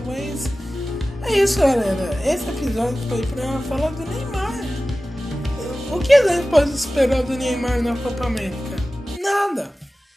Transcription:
0.00 0.11 A#1 medium
0.00 0.14 A#3 medium
0.00 0.69 C4 medium
0.00 0.14 D4 medium
0.00 0.15 D#4 medium
0.00 0.15 G4 loud
0.00 0.15 A#4 medium
0.00 0.69 A#4 medium
0.00 0.69 D#6 medium
0.05 closed hi-hat soft
0.05 high conga medium
0.17 0.54 C2 medium
0.17 0.71 A#3 medium
0.17 0.72 D4 medium
0.17 0.72 D#4 medium
0.17 0.32 G4 medium
0.17 0.72 G4 medium
0.17 open hi-hat loud
0.32 closed hi-hat medium
0.45 kick loud
0.45 snare loud
0.45 closed hi-hat medium
0.59 0.95 A#1 medium
0.59 closed hi-hat medium
0.73 5.41 A#3 medium
0.73 0.82 F4 medium
0.73 2.93 G#4 medium
0.73 5.42 D5 medium
0.73 open hi-hat medium
0.87 1.81 C4 medium
0.87 1.81 D4 medium
0.87 0.96 F4 medium
0.87 1.81 F4 medium
0.87 1.82 G#4 medium
0.87 cross-stick medium
0.87 closed hi-hat medium
1.01 1.37 A#1 loud
1.01 kick loud
1.01 closed hi-hat medium
1.28 open hi-hat medium
1.28 high conga medium
1.43 1.79 A#1 medium
1.43 closed hi-hat medium
1.56 kick loud
1.56 snare loud
1.56 closed hi-hat medium
1.84 2.05 A#1 medium
1.84 2.36 C4 medium
1.84 2.37 D4 medium
1.84 2.37 F4 medium
1.84 2.37 G#4 loud
1.84 cross-stick medium
1.84 open hi-hat medium
1.84 low conga medium
1.98 closed hi-hat medium
2.12 2.33 G#1 medium
2.12 kick medium
2.12 closed hi-hat medium
2.26 closed hi-hat medium
2.26 high conga medium
2.39 2.76 A#1 medium
2.39 3.06 C4 medium
2.39 3.06 D4 medium
2.39 3.06 F4 medium
2.39 3.07 G#4 medium
2.39 open hi-hat loud
2.54 closed hi-hat medium
2.67 kick loud
2.67 snare loud
2.67 closed hi-hat medium
2.82 3.18 A#1 medium
2.82 closed hi-hat medium
2.95 5.43 G5 medium
2.95 open hi-hat loud
3.09 4.03 C4 medium
3.09 4.03 D4 medium
3.09 4.04 F4 medium
3.09 4.04 G#4 medium
3.09 cross-stick medium
3.09 closed hi-hat medium
3.23 3.59 A#1 loud
3.23 kick loud
3.23 closed hi-hat medium
3.37 closed hi-hat medium
3.51 open hi-hat loud
3.51 high conga medium
3.65 4.01 A#1 medium
3.65 closed hi-hat medium
3.78 kick loud
3.78 snare loud
3.78 closed hi-hat medium
3.93 closed hi-hat medium
4.06 4.27 A#1 medium
4.06 4.59 C4 medium
4.06 4.59 D4 medium
4.06 4.59 F4 medium
4.06 4.59 G#4 loud
4.06 open hi-hat medium
4.06 low conga medium
4.20 closed hi-hat medium
4.34 4.55 G#1 medium
4.34 kick medium
4.34 snare medium
4.34 closed hi-hat medium
4.49 closed hi-hat medium
4.49 high conga medium
4.61 4.98 A#1 medium
4.61 5.28 C4 medium
4.61 5.28 D4 medium
4.61 5.29 F4 medium
4.61 5.29 G#4 medium
4.61 open hi-hat loud
4.76 closed hi-hat medium
4.89 kick loud
4.89 snare loud
4.89 closed hi-hat medium
5.04 5.40 A#1 loud
5.04 closed hi-hat medium
5.17 open hi-hat medium
5.17 high tom medium
5.31 5.43 A#3 medium
5.31 5.44 D4 medium
5.31 5.44 D#4 medium
5.31 5.45 G4 medium
5.31 cross-stick medium
5.31 closed hi-hat medium
5.31 mid tom medium
5.44 5.81 C2 loud
5.44 6.23 A#3 loud
5.44 9.18 C4 medium
5.44 6.23 D4 loud
5.44 6.23 D#4 medium
5.44 6.24 G4 loud
5.44 9.18 A#4 medium
5.44 9.18 D#6 medium
5.44 kick loud
5.44 closed hi-hat medium
5.44 crash loud
5.59 5.71 A#4 medium
5.73 6.51 C5 loud
5.73 open hi-hat loud
5.87 6.23 C2 medium
5.87 closed hi-hat medium
6.00 kick loud
6.00 snare loud
6.00 closed hi-hat medium
6.28 6.50 C2 medium
6.28 6.81 A#3 medium
6.28 6.81 D4 medium
6.28 6.81 D#4 medium
6.28 6.81 G4 loud
6.28 open hi-hat medium
6.42 cross-stick medium
6.42 closed hi-hat medium
6.56 6.78 A#1 medium
6.56 kick loud
6.56 closed hi-hat medium
6.70 closed hi-hat medium
6.83 7.20 C2 medium
6.83 7.50 A#3 medium
6.83 7.50 D4 medium
6.83 7.51 D#4 medium
6.83 7.51 G4 medium
6.83 cross-stick medium
6.83 open hi-hat loud
6.98 closed hi-hat medium
7.12 kick loud
7.12 snare loud
7.12 closed hi-hat medium
7.26 7.62 C2 medium
7.26 closed hi-hat medium
7.40 7.54 D#5 medium
7.40 open hi-hat loud
7.53 8.47 A#3 medium
7.53 8.48 D4 medium
7.53 8.48 D#4 medium
7.53 8.48 G4 medium
7.53 closed hi-hat medium
7.68 8.04 C2 loud
7.68 kick loud
7.68 closed hi-hat medium
7.82 8.59 C5 loud
7.95 cross-stick medium
7.95 open hi-hat loud
8.09 8.45 C2 medium
8.09 closed hi-hat medium
8.23 kick loud
8.23 snare loud
8.23 closed hi-hat medium
8.51 8.72 C2 medium
8.51 9.03 A#3 medium
8.51 9.03 D4 medium
8.51 9.04 D#4 medium
8.51 9.04 G4 loud
8.51 open hi-hat medium
8.65 cross-stick medium
8.65 closed hi-hat medium
8.78 8.99 A#1 medium
8.78 kick loud
8.78 closed hi-hat medium
8.93 closed hi-hat soft
9.06 9.18 C2 medium
9.06 9.18 A#3 medium
9.06 9.18 D4 medium
9.06 9.18 D#4 medium
9.06 9.18 G4 medium
9.06 open hi-hat loud

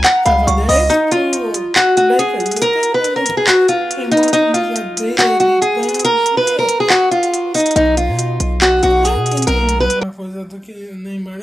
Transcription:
0.04 0.24 F#5 medium
0.04 clap loud
0.04 closed hi-hat medium
0.25 0.46 C#2 loud
0.25 0.66 F5 medium
0.25 0.46 B5 medium
0.25 closed hi-hat medium
0.47 0.68 C#2 loud
0.47 0.68 C#6 medium
0.47 closed hi-hat medium
0.69 0.89 C#2 loud
0.69 0.88 D#5 medium
0.69 0.89 D#6 medium
0.69 open hi-hat medium
0.90 1.09 D#4 medium
0.90 closed hi-hat medium
1.11 1.72 F4 medium
1.11 closed hi-hat medium
1.33 closed hi-hat medium
1.54 closed hi-hat medium
1.76 1.95 F#4 medium
1.76 clap loud
1.76 closed hi-hat medium
1.97 2.17 F#4 medium
1.97 closed hi-hat medium
2.19 2.59 G#4 medium
2.19 closed hi-hat medium
2.40 closed hi-hat soft
2.46 closed hi-hat medium
2.51 closed hi-hat medium
2.56 closed hi-hat medium
2.62 2.92 A#4 loud
2.62 closed hi-hat medium
2.83 closed hi-hat medium
2.94 3.14 B4 medium
3.04 closed hi-hat medium
3.16 3.35 A#4 medium
3.26 closed hi-hat medium
3.37 3.46 G#4 medium
3.47 3.67 F#4 medium
3.47 clap loud
3.47 closed hi-hat medium
3.68 4.09 F4 medium
3.68 closed hi-hat medium
3.91 closed hi-hat medium
4.12 4.31 D#4 medium
4.12 closed hi-hat soft
4.17 closed hi-hat medium
4.23 closed hi-hat medium
4.28 closed hi-hat medium
4.33 4.52 D#4 loud
4.33 closed hi-hat medium
4.54 5.15 F4 medium
4.54 closed hi-hat medium
4.76 closed hi-hat medium
4.97 closed hi-hat medium
5.18 5.38 F#4 medium
5.18 clap loud
5.18 closed hi-hat medium
5.40 5.60 F#4 medium
5.40 closed hi-hat medium
5.62 6.02 G#4 medium
5.62 closed hi-hat medium
5.83 closed hi-hat soft
5.89 closed hi-hat medium
5.94 closed hi-hat medium
5.99 closed hi-hat medium
6.05 6.35 A#4 loud
6.05 closed hi-hat medium
6.26 closed hi-hat medium
6.37 6.57 B4 medium
6.47 closed hi-hat medium
6.59 6.78 A#4 medium
6.69 closed hi-hat medium
6.80 6.89 G#4 medium
6.90 7.10 F#4 medium
6.90 clap loud
6.90 closed hi-hat medium
7.11 7.52 F4 medium
7.11 closed hi-hat medium
7.23 closed hi-hat medium
7.34 closed hi-hat medium
7.54 7.74 D#4 medium
7.54 closed hi-hat medium
7.54 open hi-hat medium
7.60 closed hi-hat medium
7.66 closed hi-hat medium
7.71 closed hi-hat medium
7.76 8.10 B1 loud
7.76 7.95 D#4 loud
7.76 closed hi-hat medium
7.97 8.58 F4 medium
7.97 closed hi-hat medium
8.09 8.39 B2 loud
8.19 closed hi-hat medium
8.40 8.81 B1 loud
8.40 closed hi-hat medium
8.61 8.81 F#4 medium
8.61 clap loud
8.61 closed hi-hat medium
8.83 9.17 B1 loud
8.83 9.03 F#4 medium
8.83 closed hi-hat medium
9.05 9.45 G#4 medium
9.05 closed hi-hat medium
9.16 9.46 B2 loud
9.26 closed hi-hat soft
9.31 closed hi-hat medium
9.37 closed hi-hat medium
9.42 closed hi-hat medium
9.47 9.88 B1 loud
9.47 9.78 A#4 loud
9.47 closed hi-hat medium
9.69 closed hi-hat medium
9.80 10.00 B4 medium
9.90 closed hi-hat medium

